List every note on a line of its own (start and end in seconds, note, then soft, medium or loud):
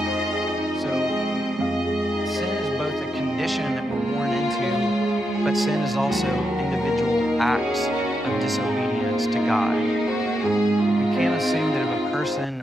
0.00 1.56 F2 medium
0.00 1.09 G#3 soft
0.00 0.23 D#4 soft
0.00 0.79 D#5 medium
0.00 0.79 G#5 medium
0.07 0.48 F4 soft
0.07 0.47 C5 soft
0.32 0.73 G#4 soft
0.47 0.84 D#4 soft
0.58 0.98 D#4 soft
0.83 1.24 C3 soft
0.83 1.62 C4 soft
0.83 1.58 D#5 soft
0.83 1.57 D#5 soft
1.09 1.50 G#3 soft
1.34 1.75 C3 soft
1.59 3.85 F2 soft
1.59 3.14 G#4 soft
1.59 3.65 D#5 soft
1.59 3.48 F5 soft
1.86 2.27 G#3 soft
2.12 2.53 D#4 soft
2.36 2.78 C5 soft
2.63 3.04 G#4 soft
2.89 3.30 D#4 soft
3.14 3.55 C3 soft
3.14 3.86 C4 medium
3.40 3.81 G#3 soft
3.66 3.91 C3 soft
3.88 6.06 C#2 soft
3.88 6.05 G#3 soft
3.88 4.64 A#3 medium
3.88 5.32 F4 medium
3.88 6.05 F4 soft
3.88 6.05 C#5 soft
4.28 4.86 F4 soft
4.63 6.09 G#3 medium
4.63 5.22 C#5 soft
5.01 5.59 G#3 soft
5.36 5.95 F4 soft
5.36 5.73 G#4 medium
5.73 6.09 F4 soft
5.73 6.10 C#5 soft
6.09 8.23 D#2 soft
6.09 6.84 F#3 medium
6.09 8.27 A#3 soft
6.09 10.43 D#4 soft
6.09 6.46 F#4 soft
6.09 10.43 D#5 soft
6.46 7.04 F#4 soft
6.46 7.54 A#4 soft
6.83 7.56 A#3 medium
6.83 7.40 A#4 soft
7.20 7.77 D#4 soft
7.55 8.27 C#4 medium
7.55 8.13 F#4 soft
7.55 7.91 G#4 medium
7.91 8.27 F#4 soft
7.91 8.27 A#4 soft
8.25 10.40 G#2 medium
8.25 8.98 C4 medium
8.25 12.45 C4 medium
8.25 8.63 F4 soft
8.63 9.00 D#4 soft
8.63 9.22 G#4 soft
8.98 10.45 A#3 medium
8.98 9.71 F4 soft
8.98 9.58 C5 soft
9.36 9.93 D#4 soft
9.69 10.05 D#4 medium
9.69 10.29 G#4 soft
10.07 10.43 F#4 medium
10.07 10.43 C5 soft
10.43 12.45 G#2 medium
10.43 11.15 G#3 medium
10.43 12.45 F4 medium
10.43 10.79 G#4 medium
10.43 12.45 D#5 medium
10.79 11.37 F4 soft
10.79 12.45 F4 medium
11.15 11.87 C4 medium
11.15 11.73 C5 soft
11.52 12.09 D#4 soft
11.87 12.45 F4 soft
12.22 12.45 C5 medium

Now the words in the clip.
So sin is both a condition that we're born into, but sin is also individual acts of disobedience to God. But we can't assume that if a person